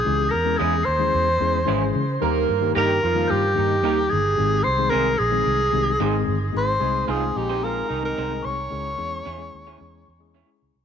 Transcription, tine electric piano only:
\new Staff \with { instrumentName = "Tine electric piano" } { \time 4/4 \key aes \major \tempo 4 = 111 <fes aes des' fes' aes'>8 r16 <fes aes des' fes' aes'>8. r16 <fes aes des' fes' aes'>8 r16 <fes aes des' fes' aes'>16 r16 <fes aes des' fes' aes'>8. r16 | <ees g bes ees' g'>8 r16 <ees g bes ees' g'>8. r16 <ees g bes ees' f'>8 r16 <ees g bes ees' g'>16 r16 <ees g bes ees' g'>8. r16 | <ees aes c' ees' aes'>8 r16 <ees aes c' ees' aes'>8. r16 <ees aes c' ees' aes'>8 r16 <ees aes c' ees' g'>16 r16 <ees aes c' ees' aes'>8. r16 | <aes c' ees' aes'>16 r16 <aes c' ees' aes'>8 r16 <aes c' ees' aes'>8 r16 <aes c' ees' aes'>8 r16 <aes c' ees' bes'>16 r16 <aes c' ees' aes'>8 r16 |
<aes des' fes' aes'>16 r16 <aes des' fes' aes'>8 r16 <aes des' fes' aes'>8 r16 <aes des' fes' aes'>8 r16 <aes des' fes' aes'>16 r16 <aes des' fes' aes'>8 r16 | }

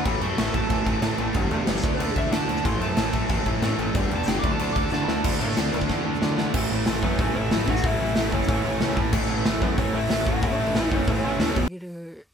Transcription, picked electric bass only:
\new Staff \with { instrumentName = "Picked electric bass" } { \clef bass \time 4/4 \key a \major \tempo 4 = 185 a,,8 fis,8 a,,8 a,,8 a,,8 a,,8 a,8 a,,8 | g,,8 e,8 g,,8 d,8 d,8 d,8 d8 d,8 | a,,8 fis,8 a,,8 a,,8 a,,8 a,,8 a,8 a,,8 | g,,8 e,8 g,,8 d,8 d,8 d,8 d8 d,8 |
d,8 a,8 d,8 d,8 d,4 d4 | a,,8 a,,8 a,,8 fis,8 a,,8 a,,8 a,,4 | a,,8 a,,8 a,,8 fis,,8 a,,8 a,,8 cis,8 a,8 | a,,8 a,,8 a,,8 fis,8 a,,8 a,,8 a,,4 |
a,,8 a,,8 a,,8 fis,,8 a,,8 a,,8 dis,8 e,,8 | }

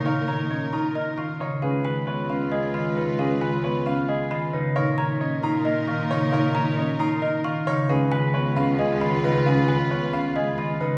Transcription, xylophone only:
\new Staff \with { instrumentName = "Xylophone" } { \time 7/8 \key cis \mixolydian \tempo 4 = 134 eis''8 ais''8 r8 cis'''8 dis''8 cis'''8 r8 | eis''8 gis''8 r8 b''8 dis''8 b''8 r8 | eis''8 gis''8 r8 b''8 dis''8 b''8 r8 | eis''8 ais''8 r8 cis'''8 dis''8 cis'''8 r8 |
eis''8 ais''8 r8 cis'''8 dis''8 cis'''8 r8 | eis''8 gis''8 r8 b''8 dis''8 b''8 r8 | eis''8 gis''8 r8 b''8 dis''8 b''8 r8 | }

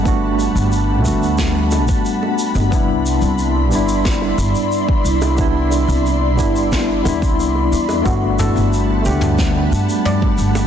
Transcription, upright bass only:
\new Staff \with { instrumentName = "Upright bass" } { \clef bass \time 4/4 \key g \major \tempo 4 = 90 g,,8. g,,8. d,4~ d,16 g,,16 r8. g,,16 | c,8. c,8. g,,4 g,,16 r8. c,8~ | c,8. c,8. g,,4 e,16 c,8. e,8 | g,,8. g,,8. d,4 g,16 r8. g,,8 | }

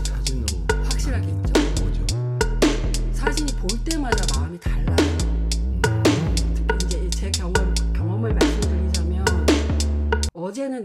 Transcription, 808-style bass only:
\new Staff \with { instrumentName = "808-style bass" } { \clef bass \time 4/4 \key e \phrygian \tempo 4 = 140 g,,8. d,16. g,,16. g,,4 g,8. g,,8. | e,,8. b,8. e,,4 e,,4.~ | e,,4. e,,8 e,16 r8 e,,8 e,8. | a,,4 c,16 a,,16 a,8. e16 a,,4.~ |
a,,8. e,16. a,,16. a,,4 a,8. a,,8. | d,4. d,4 d,4. | }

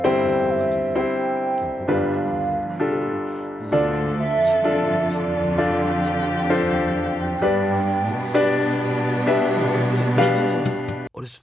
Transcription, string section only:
\new Staff \with { instrumentName = "String section" } { \time 4/4 \key d \dorian \tempo 4 = 65 << { r1 | a'2 g'2 | d'1 | } \\ { r1 | <d d' f'>1 | <g b>1 | } >> }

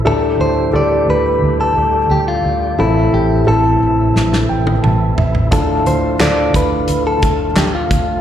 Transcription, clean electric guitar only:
\new Staff \with { instrumentName = "Clean electric guitar" } { \time 4/4 \key d \dorian \tempo 4 = 88 a'8 c''8 d''8 b'8. a'8. g'16 f'8. | e'8 g'8 a'4. r4. | a'8 c''8 d''8 b'8. a'8. g'16 f'8. | }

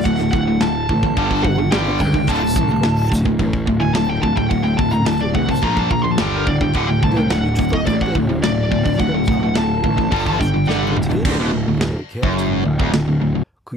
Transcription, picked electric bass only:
\new Staff \with { instrumentName = "Picked electric bass" } { \clef bass \time 4/4 \tempo 4 = 107 d,,8 d,,8 d,,8 a,,8 g,,4 g,,8 cis,8 | d,,8 c,8 d,,4 a,,8 d,,8 d,,8 d,,8 | d,,8 d,,8 d,,8 c,8 bes,,4 g,,8 d,,8 | d,,8 c,8 d,,4 a,,8 d,,8 d,,8 d,,8 |
d,,8 d,,8 d,,8 a,,8 g,,4 g,,8 d,,8 | d,,16 ees,,16 d,,16 d,,8 r8 fis,,8. d,,16 d,,16 d,,16 d,,16 d,,16 d,,16 | }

